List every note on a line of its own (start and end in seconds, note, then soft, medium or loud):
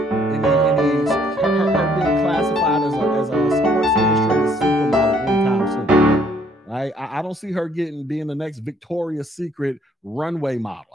0.00 0.40 A4 medium
0.00 0.41 D5 medium
0.00 0.29 F#5 medium
0.11 0.38 A2 medium
0.43 0.69 D#2 medium
0.43 0.69 D#3 medium
0.43 0.71 C#5 medium
0.78 1.04 D3 medium
0.78 0.99 D5 medium
1.06 1.26 A#3 soft
1.06 1.27 D4 soft
1.06 1.10 E5 medium
1.10 1.27 G4 soft
1.10 1.31 D5 medium
1.37 1.42 C#5 medium
1.43 1.69 G3 medium
1.43 1.64 D5 medium
1.67 1.73 E5 medium
1.74 1.99 D#2 medium
1.74 1.99 D#3 medium
1.74 1.95 D5 medium
2.01 2.32 D3 medium
2.01 2.06 F#5 medium
2.05 2.27 E5 medium
2.33 2.54 A3 soft
2.33 2.54 C#4 soft
2.33 2.54 G5 medium
2.38 2.55 G4 soft
2.56 2.88 A5 medium
2.67 2.95 D3 medium
2.93 3.00 G5 medium
3.00 3.18 A3 medium
3.00 3.18 C#4 soft
3.00 3.19 G4 medium
3.32 3.60 D3 medium
3.32 3.51 F#4 medium
3.51 3.62 E5 medium
3.63 3.81 A3 medium
3.63 3.82 D4 medium
3.63 3.82 F#4 medium
3.63 3.81 F#5 medium
3.83 3.94 A5 medium
3.95 4.23 A2 medium
3.95 4.24 A5 medium
4.29 4.47 A3 medium
4.29 4.47 D4 medium
4.29 4.47 F#4 medium
4.29 4.57 F#5 medium
4.61 4.88 D3 medium
4.61 4.89 G5 loud
4.93 5.10 A#3 medium
4.93 5.11 D4 soft
4.93 5.11 G4 medium
4.93 5.09 E5 loud
5.13 5.24 F#5 medium
5.27 5.54 G3 medium
5.27 5.70 G5 medium
5.59 5.77 A#3 soft
5.59 5.77 D4 soft
5.59 5.77 G4 soft
5.89 6.10 D2 loud
5.89 6.10 A2 medium
5.89 6.10 F#3 medium
5.89 6.10 A3 medium
5.89 6.10 D4 medium
5.89 6.10 F#4 medium
5.89 6.11 D5 medium